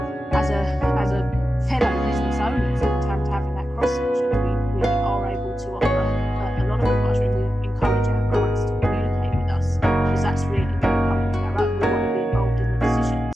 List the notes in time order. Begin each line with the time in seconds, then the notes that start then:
Already playing: C#4 D4 F#4 A#4 C#5
0.31 C#2 C#4 D4 F#4 C#5
0.81 B1 C#4 D4 F#4 A#4
1.32 B1
1.81 C#2 C#3 G#3 B3 C#4 F4 G#4
2.57 B1
2.81 C#2 B3 C#4 F4 G#4
3.81 B3 C#4 F4 B4
4.31 G#1 B3 C#4 F4 G#4
4.81 B3 C#4 F4 B4 F5
5.81 G#1 G#2 D#3 B3 D#4 F#4 G#4
5.85 C#5
6.57 A#1
6.82 G#1 B3 D#4 F#4 G#4 B4
6.90 B4
7.81 G#1 B3 D#4 F#4 A#4
8.32 B3 D#4 F#4 G#4 A#4
8.82 F#1 B3 D#4 F#4 G#4
9.32 F1
9.82 F#1 C#3 A#3 C#4 D#4 F#4 A#4
10.56 F1
10.82 F#1 A#3 C#4 D#4 F#4 A#4
11.34 F#4
11.58 G#4
11.81 A#3 C#4 D#4 F#4 A#4 C#5
12.32 A#1
12.81 A#3 C#4 D#4 F#4 G#4